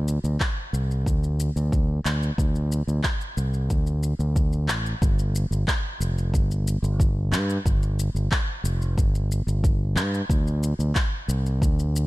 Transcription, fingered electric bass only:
0.00 0.17 D2 medium
0.24 0.36 D2 medium
0.73 1.06 C2 medium
1.06 1.49 D2 medium
1.56 1.98 D2 medium
2.05 2.29 D2 medium
2.38 2.81 D2 medium
2.88 3.00 D2 medium
3.37 3.70 C2 medium
3.70 4.12 D2 medium
4.19 4.69 D2 medium
4.69 4.93 A1 loud
5.02 5.44 G1 medium
5.51 5.63 G1 medium
6.00 6.33 F1 medium
6.33 6.76 G1 medium
6.83 7.34 G1 medium
7.32 7.57 G2 loud
7.65 8.08 G1 medium
8.15 8.27 G1 medium
8.64 8.98 F1 medium
8.98 9.40 G1 medium
9.47 9.98 G1 medium
9.96 10.20 G2 loud
10.29 10.72 D2 loud
10.79 10.91 D2 medium
11.28 11.62 C2 medium
11.62 12.04 D2 medium

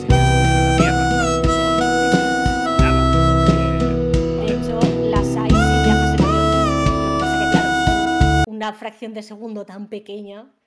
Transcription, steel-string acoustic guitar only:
0.08 0.43 C3 medium
0.08 0.42 E3 medium
0.08 1.10 B3 medium
0.08 0.77 C4 medium
0.08 1.43 E4 medium
0.43 3.13 E3 medium
0.77 2.12 C4 medium
1.11 1.76 B3 medium
1.43 2.46 E4 medium
1.78 2.75 B3 medium
2.12 3.83 C4 medium
2.47 4.14 E4 medium
2.78 3.12 C3 medium
3.14 5.50 E3 medium
3.80 4.47 B3 medium
4.14 5.52 E4 medium
4.48 5.46 B3 medium
4.81 5.15 B2 medium
5.15 5.50 C3 medium
5.50 8.19 D3 medium
5.50 5.85 A3 medium
5.50 6.52 C4 medium
5.50 6.19 E4 medium
5.85 8.18 A3 medium
6.19 6.87 E4 medium
6.53 7.20 C4 medium
6.87 7.54 E4 medium
7.21 8.18 C4 medium
7.54 7.87 E4 medium
7.87 8.45 E4 medium
8.20 8.45 D3 medium

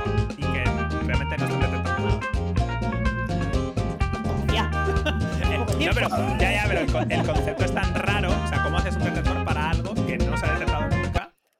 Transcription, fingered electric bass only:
0.05 0.26 G#1 medium
0.41 0.62 F1 medium
0.65 0.96 D#2 medium
1.02 1.32 D#2 medium
1.37 1.58 C3 medium
1.62 1.92 F2 medium
1.98 2.18 G#2 medium
2.34 2.54 F2 medium
2.58 2.88 A#1 medium
2.94 3.24 A#1 medium
3.29 3.49 G1 medium
3.53 3.63 F1 loud
3.76 3.87 G#1 medium
4.01 4.11 F1 medium
4.24 4.35 F1 medium
4.36 4.47 C#2 medium
4.49 5.19 D#2 loud
5.33 5.43 D#2 medium
5.44 5.64 F2 loud
5.69 5.79 D#2 medium
5.92 6.02 A#2 medium
6.16 6.26 G#2 loud
6.28 6.38 B1 medium
6.40 6.60 A#1 medium
6.64 6.74 C#2 medium
6.88 7.08 A#2 medium
7.12 7.26 A#2 medium
7.24 7.34 G1 medium
7.36 7.46 F1 loud
7.60 7.70 G#1 medium
7.83 7.93 F1 medium
8.08 8.17 F1 medium
8.19 8.29 C#2 medium
8.31 9.00 D#2 loud
9.15 9.25 C2 medium
9.26 9.46 F2 loud
9.50 9.60 D#2 medium
9.73 9.83 A#2 medium
9.97 10.07 G#2 loud
10.09 10.19 F3 medium
10.20 10.40 A#1 loud
10.44 10.54 C#2 medium
10.68 10.90 G1 medium
10.91 11.13 F1 medium

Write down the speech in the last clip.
Y que realmente no están detectando nada. Todavía. Eh, no, pero, ya, ya, pero el, concepto es tan raro. O sea, ¿cómo haces un detector para algo que no se ha detectado nunca